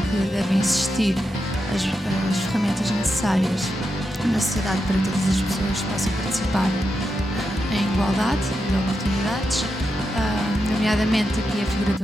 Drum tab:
CC |----------------|x---------------|----------------|x---x---x---x---|
RD |----------------|----------------|----------------|----------------|
HH |o---o---o---o---|----o---o---o---|o---o-----------|----------------|
SD |----o-------o---|----o-------o---|----o---o-o-o-o-|--o---o---o---o-|
FT |----------------|----------------|----------------|----------------|
BD |o---------------|o---------------|o---------------|o--oo---o--oo---|

CC |x---------------|----------------|x---------------|----------------|
RD |----x---x---x---|x---x---x---x---|----x---x---x---|x---x---x-------|
HH |----------------|----------------|----------------|----------------|
SD |--o---o---o---o-|--o---o---o---o-|--o---o---o---o-|--o---o---o-o---|
FT |----------------|----------------|----------------|--------------o-|
BD |o---o---o---o---|o---o---o---o---|o---o---o---o---|o---o---o---o---|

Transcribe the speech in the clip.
que devem existir as, as ferramentas necessárias na sociedade para que todas as pessoas possam participar em igualdade de oportunidades, nomeadamente aqui a figura do